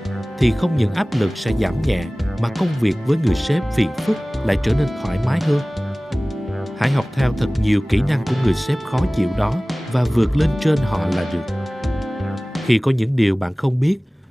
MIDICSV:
0, 0, Header, 1, 6, 480
1, 0, Start_track
1, 0, Key_signature, 1, "major"
1, 0, Tempo, 714286
1, 274, Time_signature, 4, 2, 24, 8
1, 8543, End_track
2, 0, Start_track
2, 0, Title_t, "String machine"
2, 0, Program_c, 0, 50
2, 0, Note_on_c, 0, 55, 85
2, 0, Note_on_c, 0, 78, 76
2, 0, Note_on_c, 0, 81, 78
2, 0, Note_on_c, 0, 83, 91
2, 266, Note_off_c, 0, 78, 0
2, 266, Note_off_c, 0, 81, 0
2, 267, Note_off_c, 0, 83, 0
2, 278, Note_on_c, 0, 81, 80
2, 279, Note_on_c, 0, 76, 77
2, 279, Note_on_c, 0, 84, 93
2, 2177, Note_off_c, 0, 81, 0
2, 2193, Note_on_c, 0, 86, 89
2, 3130, Note_off_c, 0, 76, 0
2, 3130, Note_off_c, 0, 84, 0
2, 3144, Note_off_c, 0, 86, 0
2, 3152, Note_on_c, 0, 78, 74
2, 3153, Note_on_c, 0, 81, 78
2, 3153, Note_on_c, 0, 83, 91
2, 4088, Note_off_c, 0, 55, 0
2, 4104, Note_off_c, 0, 78, 0
2, 4104, Note_off_c, 0, 83, 0
2, 4114, Note_on_c, 0, 67, 85
2, 4115, Note_on_c, 0, 76, 73
2, 4116, Note_on_c, 0, 84, 88
2, 4827, Note_off_c, 0, 76, 0
2, 4828, Note_off_c, 0, 84, 0
2, 4836, Note_on_c, 0, 76, 78
2, 4837, Note_on_c, 0, 84, 93
2, 6007, Note_off_c, 0, 81, 0
2, 6015, Note_off_c, 0, 67, 0
2, 6023, Note_off_c, 0, 76, 0
2, 6024, Note_off_c, 0, 84, 0
2, 6037, Note_on_c, 0, 55, 83
2, 6037, Note_on_c, 0, 76, 78
2, 6037, Note_on_c, 0, 84, 75
2, 6037, Note_on_c, 0, 86, 90
2, 6986, Note_off_c, 0, 76, 0
2, 6986, Note_off_c, 0, 84, 0
2, 6986, Note_off_c, 0, 86, 0
2, 6996, Note_on_c, 0, 81, 76
2, 6997, Note_on_c, 0, 78, 76
2, 6997, Note_on_c, 0, 83, 95
2, 7946, Note_off_c, 0, 78, 0
2, 7946, Note_off_c, 0, 83, 0
2, 7957, Note_on_c, 0, 76, 74
2, 7957, Note_on_c, 0, 84, 92
2, 8543, Note_off_c, 0, 55, 0
2, 8543, Note_off_c, 0, 76, 0
2, 8543, Note_off_c, 0, 81, 0
2, 8543, Note_off_c, 0, 84, 0
2, 8543, End_track
3, 0, Start_track
3, 0, Title_t, "Tenor saxophone"
3, 0, Program_c, 1, 66
3, 36, Note_on_c, 1, 60, 89
3, 968, Note_off_c, 1, 60, 0
3, 2197, Note_on_c, 1, 60, 108
3, 2676, Note_on_c, 1, 62, 113
3, 2686, Note_off_c, 1, 60, 0
3, 3151, Note_off_c, 1, 62, 0
3, 3155, Note_on_c, 1, 64, 111
3, 3608, Note_off_c, 1, 64, 0
3, 3636, Note_on_c, 1, 62, 109
3, 4116, Note_on_c, 1, 55, 92
3, 4126, Note_off_c, 1, 62, 0
3, 5075, Note_off_c, 1, 55, 0
3, 5556, Note_on_c, 1, 69, 116
3, 6035, Note_on_c, 1, 64, 106
3, 6046, Note_off_c, 1, 69, 0
3, 6755, Note_off_c, 1, 64, 0
3, 6994, Note_on_c, 1, 62, 114
3, 7217, Note_off_c, 1, 62, 0
3, 7232, Note_on_c, 1, 62, 117
3, 7716, Note_on_c, 1, 60, 103
3, 7726, Note_off_c, 1, 62, 0
3, 8543, Note_off_c, 1, 60, 0
3, 8543, End_track
4, 0, Start_track
4, 0, Title_t, "FM electric piano"
4, 0, Program_c, 2, 5
4, 0, Control_c, 2, 64, 127
4, 0, Note_on_c, 2, 55, 79
4, 0, Note_on_c, 2, 57, 74
4, 0, Note_on_c, 2, 59, 72
4, 0, Note_on_c, 2, 62, 74
4, 0, Note_on_c, 2, 66, 86
4, 222, Note_off_c, 2, 55, 0
4, 225, Note_off_c, 2, 57, 0
4, 227, Note_off_c, 2, 59, 0
4, 229, Note_off_c, 2, 62, 0
4, 232, Note_off_c, 2, 66, 0
4, 265, Note_on_c, 2, 55, 80
4, 272, Note_on_c, 2, 57, 70
4, 277, Note_on_c, 2, 60, 74
4, 281, Note_on_c, 2, 62, 73
4, 283, Control_c, 2, 64, 0
4, 286, Note_on_c, 2, 64, 87
4, 411, Control_c, 2, 64, 127
4, 943, Note_off_c, 2, 55, 0
4, 946, Note_off_c, 2, 57, 0
4, 948, Note_off_c, 2, 60, 0
4, 950, Note_off_c, 2, 62, 0
4, 953, Note_off_c, 2, 64, 0
4, 985, Note_on_c, 2, 55, 89
4, 990, Note_on_c, 2, 57, 84
4, 995, Note_on_c, 2, 59, 81
4, 999, Note_on_c, 2, 60, 79
4, 1005, Control_c, 2, 64, 0
4, 1005, Note_on_c, 2, 64, 100
4, 1137, Control_c, 2, 64, 127
4, 2142, Note_off_c, 2, 55, 0
4, 2145, Note_off_c, 2, 57, 0
4, 2147, Note_off_c, 2, 59, 0
4, 2149, Note_off_c, 2, 60, 0
4, 2152, Note_off_c, 2, 64, 0
4, 2186, Note_on_c, 2, 55, 74
4, 2192, Note_on_c, 2, 60, 72
4, 2197, Note_on_c, 2, 62, 69
4, 2202, Note_on_c, 2, 64, 72
4, 2203, Control_c, 2, 64, 0
4, 2206, Note_on_c, 2, 69, 85
4, 2334, Control_c, 2, 64, 127
4, 3103, Note_off_c, 2, 55, 0
4, 3106, Note_off_c, 2, 60, 0
4, 3108, Note_off_c, 2, 62, 0
4, 3111, Note_off_c, 2, 64, 0
4, 3113, Note_off_c, 2, 69, 0
4, 3145, Note_on_c, 2, 55, 78
4, 3150, Note_on_c, 2, 57, 75
4, 3155, Note_on_c, 2, 59, 78
4, 3160, Note_on_c, 2, 62, 75
4, 3164, Control_c, 2, 64, 0
4, 3166, Note_on_c, 2, 66, 89
4, 3297, Control_c, 2, 64, 127
4, 4063, Note_off_c, 2, 55, 0
4, 4065, Note_off_c, 2, 57, 0
4, 4067, Note_off_c, 2, 59, 0
4, 4070, Note_off_c, 2, 62, 0
4, 4073, Note_off_c, 2, 66, 0
4, 4104, Note_on_c, 2, 55, 80
4, 4110, Note_on_c, 2, 57, 70
4, 4115, Note_on_c, 2, 60, 73
4, 4120, Note_on_c, 2, 62, 72
4, 4125, Control_c, 2, 64, 0
4, 4125, Note_on_c, 2, 64, 85
4, 4250, Control_c, 2, 64, 127
4, 4782, Note_off_c, 2, 55, 0
4, 4785, Note_off_c, 2, 57, 0
4, 4787, Note_off_c, 2, 60, 0
4, 4790, Note_off_c, 2, 62, 0
4, 4792, Note_off_c, 2, 64, 0
4, 4826, Note_on_c, 2, 55, 94
4, 4832, Note_on_c, 2, 57, 82
4, 4835, Note_on_c, 2, 59, 84
4, 4841, Note_on_c, 2, 60, 84
4, 4842, Control_c, 2, 64, 0
4, 4846, Note_on_c, 2, 64, 100
4, 4960, Control_c, 2, 64, 127
4, 5983, Note_off_c, 2, 55, 0
4, 5986, Note_off_c, 2, 57, 0
4, 5988, Note_off_c, 2, 59, 0
4, 5990, Note_off_c, 2, 60, 0
4, 5993, Note_off_c, 2, 64, 0
4, 6024, Note_on_c, 2, 55, 79
4, 6029, Note_on_c, 2, 60, 71
4, 6033, Note_on_c, 2, 62, 71
4, 6040, Note_on_c, 2, 64, 72
4, 6042, Control_c, 2, 64, 0
4, 6044, Note_on_c, 2, 69, 87
4, 6175, Control_c, 2, 64, 127
4, 6942, Note_off_c, 2, 55, 0
4, 6945, Note_off_c, 2, 60, 0
4, 6947, Note_off_c, 2, 62, 0
4, 6950, Note_off_c, 2, 64, 0
4, 6952, Note_off_c, 2, 69, 0
4, 6983, Note_on_c, 2, 55, 84
4, 6989, Note_on_c, 2, 57, 77
4, 6994, Note_on_c, 2, 59, 76
4, 7000, Note_on_c, 2, 62, 73
4, 7004, Control_c, 2, 64, 0
4, 7004, Note_on_c, 2, 66, 90
4, 7121, Control_c, 2, 64, 127
4, 7901, Note_off_c, 2, 55, 0
4, 7905, Note_off_c, 2, 57, 0
4, 7907, Note_off_c, 2, 59, 0
4, 7910, Note_off_c, 2, 62, 0
4, 7912, Note_off_c, 2, 66, 0
4, 7944, Note_on_c, 2, 55, 75
4, 7949, Note_on_c, 2, 57, 69
4, 7954, Note_on_c, 2, 60, 72
4, 7959, Note_on_c, 2, 62, 73
4, 7963, Control_c, 2, 64, 0
4, 7964, Note_on_c, 2, 64, 86
4, 8081, Control_c, 2, 64, 127
4, 8543, Note_off_c, 2, 55, 0
4, 8543, Note_off_c, 2, 57, 0
4, 8543, Note_off_c, 2, 60, 0
4, 8543, Note_off_c, 2, 62, 0
4, 8543, Note_off_c, 2, 64, 0
4, 8543, End_track
5, 0, Start_track
5, 0, Title_t, "Fretless electric bass"
5, 0, Program_c, 3, 35
5, 34, Note_on_c, 3, 43, 82
5, 135, Note_off_c, 3, 43, 0
5, 274, Note_on_c, 3, 31, 88
5, 375, Note_off_c, 3, 31, 0
5, 515, Note_on_c, 3, 43, 78
5, 615, Note_off_c, 3, 43, 0
5, 994, Note_on_c, 3, 33, 102
5, 1095, Note_off_c, 3, 33, 0
5, 1116, Note_on_c, 3, 31, 78
5, 1214, Note_off_c, 3, 31, 0
5, 1474, Note_on_c, 3, 43, 92
5, 1575, Note_off_c, 3, 43, 0
5, 1595, Note_on_c, 3, 45, 91
5, 1694, Note_off_c, 3, 45, 0
5, 1954, Note_on_c, 3, 45, 78
5, 2055, Note_off_c, 3, 45, 0
5, 2195, Note_on_c, 3, 38, 92
5, 2296, Note_off_c, 3, 38, 0
5, 2434, Note_on_c, 3, 33, 81
5, 2535, Note_off_c, 3, 33, 0
5, 2914, Note_on_c, 3, 36, 101
5, 3015, Note_off_c, 3, 36, 0
5, 3037, Note_on_c, 3, 36, 78
5, 3135, Note_off_c, 3, 36, 0
5, 3394, Note_on_c, 3, 31, 86
5, 3495, Note_off_c, 3, 31, 0
5, 3517, Note_on_c, 3, 43, 88
5, 3615, Note_off_c, 3, 43, 0
5, 3874, Note_on_c, 3, 43, 84
5, 3975, Note_off_c, 3, 43, 0
5, 4115, Note_on_c, 3, 31, 98
5, 4216, Note_off_c, 3, 31, 0
5, 4354, Note_on_c, 3, 43, 84
5, 4455, Note_off_c, 3, 43, 0
5, 4834, Note_on_c, 3, 33, 102
5, 4935, Note_off_c, 3, 33, 0
5, 4956, Note_on_c, 3, 31, 82
5, 5054, Note_off_c, 3, 31, 0
5, 5315, Note_on_c, 3, 43, 91
5, 5415, Note_off_c, 3, 43, 0
5, 5435, Note_on_c, 3, 45, 96
5, 5534, Note_off_c, 3, 45, 0
5, 5554, Note_on_c, 3, 45, 78
5, 5655, Note_off_c, 3, 45, 0
5, 5676, Note_on_c, 3, 31, 100
5, 5774, Note_off_c, 3, 31, 0
5, 6034, Note_on_c, 3, 38, 92
5, 6135, Note_off_c, 3, 38, 0
5, 6273, Note_on_c, 3, 33, 84
5, 6375, Note_off_c, 3, 33, 0
5, 6754, Note_on_c, 3, 36, 101
5, 6855, Note_off_c, 3, 36, 0
5, 6875, Note_on_c, 3, 36, 83
5, 6974, Note_off_c, 3, 36, 0
5, 7233, Note_on_c, 3, 31, 87
5, 7335, Note_off_c, 3, 31, 0
5, 7356, Note_on_c, 3, 43, 97
5, 7454, Note_off_c, 3, 43, 0
5, 7715, Note_on_c, 3, 43, 82
5, 7816, Note_off_c, 3, 43, 0
5, 7953, Note_on_c, 3, 31, 92
5, 8055, Note_off_c, 3, 31, 0
5, 8195, Note_on_c, 3, 43, 85
5, 8296, Note_off_c, 3, 43, 0
5, 8543, End_track
6, 0, Start_track
6, 0, Title_t, "Drums"
6, 35, Note_on_c, 9, 42, 61
6, 103, Note_off_c, 9, 42, 0
6, 157, Note_on_c, 9, 42, 37
6, 224, Note_off_c, 9, 42, 0
6, 274, Note_on_c, 9, 36, 113
6, 276, Note_on_c, 9, 42, 86
6, 342, Note_off_c, 9, 36, 0
6, 343, Note_off_c, 9, 42, 0
6, 397, Note_on_c, 9, 42, 35
6, 464, Note_off_c, 9, 42, 0
6, 637, Note_on_c, 9, 42, 38
6, 705, Note_off_c, 9, 42, 0
6, 755, Note_on_c, 9, 38, 110
6, 755, Note_on_c, 9, 42, 85
6, 822, Note_off_c, 9, 38, 0
6, 822, Note_off_c, 9, 42, 0
6, 877, Note_on_c, 9, 42, 38
6, 944, Note_off_c, 9, 42, 0
6, 994, Note_on_c, 9, 36, 56
6, 995, Note_on_c, 9, 42, 66
6, 1062, Note_off_c, 9, 36, 0
6, 1063, Note_off_c, 9, 42, 0
6, 1117, Note_on_c, 9, 42, 37
6, 1184, Note_off_c, 9, 42, 0
6, 1234, Note_on_c, 9, 36, 113
6, 1236, Note_on_c, 9, 42, 86
6, 1302, Note_off_c, 9, 36, 0
6, 1303, Note_off_c, 9, 42, 0
6, 1358, Note_on_c, 9, 42, 35
6, 1425, Note_off_c, 9, 42, 0
6, 1475, Note_on_c, 9, 36, 99
6, 1477, Note_on_c, 9, 42, 60
6, 1542, Note_off_c, 9, 36, 0
6, 1544, Note_off_c, 9, 42, 0
6, 1599, Note_on_c, 9, 42, 37
6, 1666, Note_off_c, 9, 42, 0
6, 1717, Note_on_c, 9, 38, 104
6, 1717, Note_on_c, 9, 42, 84
6, 1784, Note_off_c, 9, 38, 0
6, 1784, Note_off_c, 9, 42, 0
6, 1839, Note_on_c, 9, 42, 37
6, 1906, Note_off_c, 9, 42, 0
6, 1956, Note_on_c, 9, 42, 63
6, 2023, Note_off_c, 9, 42, 0
6, 2078, Note_on_c, 9, 42, 39
6, 2145, Note_off_c, 9, 42, 0
6, 2195, Note_on_c, 9, 36, 108
6, 2195, Note_on_c, 9, 42, 86
6, 2262, Note_off_c, 9, 36, 0
6, 2262, Note_off_c, 9, 42, 0
6, 2317, Note_on_c, 9, 42, 39
6, 2384, Note_off_c, 9, 42, 0
6, 2558, Note_on_c, 9, 42, 40
6, 2625, Note_off_c, 9, 42, 0
6, 2676, Note_on_c, 9, 38, 104
6, 2676, Note_on_c, 9, 42, 82
6, 2743, Note_off_c, 9, 38, 0
6, 2743, Note_off_c, 9, 42, 0
6, 2797, Note_on_c, 9, 42, 38
6, 2865, Note_off_c, 9, 42, 0
6, 2915, Note_on_c, 9, 42, 67
6, 2983, Note_off_c, 9, 42, 0
6, 3037, Note_on_c, 9, 36, 100
6, 3037, Note_on_c, 9, 42, 38
6, 3104, Note_off_c, 9, 36, 0
6, 3104, Note_off_c, 9, 42, 0
6, 3155, Note_on_c, 9, 36, 116
6, 3155, Note_on_c, 9, 42, 93
6, 3222, Note_off_c, 9, 36, 0
6, 3223, Note_off_c, 9, 42, 0
6, 3277, Note_on_c, 9, 42, 39
6, 3344, Note_off_c, 9, 42, 0
6, 3395, Note_on_c, 9, 42, 67
6, 3463, Note_off_c, 9, 42, 0
6, 3517, Note_on_c, 9, 42, 35
6, 3584, Note_off_c, 9, 42, 0
6, 3635, Note_on_c, 9, 38, 107
6, 3635, Note_on_c, 9, 42, 87
6, 3702, Note_off_c, 9, 38, 0
6, 3702, Note_off_c, 9, 42, 0
6, 3757, Note_on_c, 9, 42, 38
6, 3824, Note_off_c, 9, 42, 0
6, 3875, Note_on_c, 9, 42, 63
6, 3943, Note_off_c, 9, 42, 0
6, 3997, Note_on_c, 9, 42, 37
6, 4064, Note_off_c, 9, 42, 0
6, 4115, Note_on_c, 9, 36, 111
6, 4115, Note_on_c, 9, 42, 93
6, 4182, Note_off_c, 9, 36, 0
6, 4182, Note_off_c, 9, 42, 0
6, 4237, Note_on_c, 9, 42, 39
6, 4304, Note_off_c, 9, 42, 0
6, 4477, Note_on_c, 9, 42, 41
6, 4544, Note_off_c, 9, 42, 0
6, 4595, Note_on_c, 9, 38, 111
6, 4595, Note_on_c, 9, 42, 92
6, 4662, Note_off_c, 9, 38, 0
6, 4662, Note_off_c, 9, 42, 0
6, 4716, Note_on_c, 9, 42, 42
6, 4784, Note_off_c, 9, 42, 0
6, 4834, Note_on_c, 9, 36, 57
6, 4835, Note_on_c, 9, 42, 66
6, 4901, Note_off_c, 9, 36, 0
6, 4902, Note_off_c, 9, 42, 0
6, 4956, Note_on_c, 9, 42, 40
6, 5023, Note_off_c, 9, 42, 0
6, 5074, Note_on_c, 9, 36, 114
6, 5075, Note_on_c, 9, 42, 95
6, 5141, Note_off_c, 9, 36, 0
6, 5142, Note_off_c, 9, 42, 0
6, 5196, Note_on_c, 9, 42, 40
6, 5263, Note_off_c, 9, 42, 0
6, 5314, Note_on_c, 9, 36, 101
6, 5315, Note_on_c, 9, 42, 69
6, 5381, Note_off_c, 9, 36, 0
6, 5382, Note_off_c, 9, 42, 0
6, 5436, Note_on_c, 9, 42, 39
6, 5503, Note_off_c, 9, 42, 0
6, 5555, Note_on_c, 9, 38, 114
6, 5555, Note_on_c, 9, 42, 87
6, 5622, Note_off_c, 9, 38, 0
6, 5622, Note_off_c, 9, 42, 0
6, 5676, Note_on_c, 9, 42, 41
6, 5743, Note_off_c, 9, 42, 0
6, 5795, Note_on_c, 9, 42, 68
6, 5862, Note_off_c, 9, 42, 0
6, 5916, Note_on_c, 9, 42, 38
6, 5983, Note_off_c, 9, 42, 0
6, 6034, Note_on_c, 9, 36, 120
6, 6034, Note_on_c, 9, 42, 93
6, 6101, Note_off_c, 9, 36, 0
6, 6102, Note_off_c, 9, 42, 0
6, 6156, Note_on_c, 9, 42, 39
6, 6223, Note_off_c, 9, 42, 0
6, 6396, Note_on_c, 9, 42, 42
6, 6464, Note_off_c, 9, 42, 0
6, 6515, Note_on_c, 9, 38, 115
6, 6515, Note_on_c, 9, 42, 97
6, 6582, Note_off_c, 9, 38, 0
6, 6582, Note_off_c, 9, 42, 0
6, 6636, Note_on_c, 9, 42, 41
6, 6703, Note_off_c, 9, 42, 0
6, 6754, Note_on_c, 9, 42, 70
6, 6821, Note_off_c, 9, 42, 0
6, 6875, Note_on_c, 9, 36, 108
6, 6876, Note_on_c, 9, 42, 42
6, 6942, Note_off_c, 9, 36, 0
6, 6943, Note_off_c, 9, 42, 0
6, 6993, Note_on_c, 9, 42, 96
6, 6994, Note_on_c, 9, 36, 121
6, 7060, Note_off_c, 9, 42, 0
6, 7061, Note_off_c, 9, 36, 0
6, 7115, Note_on_c, 9, 42, 40
6, 7182, Note_off_c, 9, 42, 0
6, 7234, Note_on_c, 9, 42, 69
6, 7301, Note_off_c, 9, 42, 0
6, 7355, Note_on_c, 9, 42, 39
6, 7422, Note_off_c, 9, 42, 0
6, 7474, Note_on_c, 9, 38, 114
6, 7474, Note_on_c, 9, 42, 94
6, 7541, Note_off_c, 9, 38, 0
6, 7541, Note_off_c, 9, 42, 0
6, 7596, Note_on_c, 9, 42, 41
6, 7663, Note_off_c, 9, 42, 0
6, 7715, Note_on_c, 9, 42, 72
6, 7782, Note_off_c, 9, 42, 0
6, 7836, Note_on_c, 9, 42, 42
6, 7903, Note_off_c, 9, 42, 0
6, 7954, Note_on_c, 9, 36, 117
6, 7954, Note_on_c, 9, 42, 95
6, 8021, Note_off_c, 9, 36, 0
6, 8022, Note_off_c, 9, 42, 0
6, 8076, Note_on_c, 9, 42, 41
6, 8144, Note_off_c, 9, 42, 0
6, 8315, Note_on_c, 9, 42, 43
6, 8382, Note_off_c, 9, 42, 0
6, 8435, Note_on_c, 9, 38, 120
6, 8435, Note_on_c, 9, 42, 90
6, 8502, Note_off_c, 9, 38, 0
6, 8502, Note_off_c, 9, 42, 0
6, 8543, End_track
0, 0, End_of_file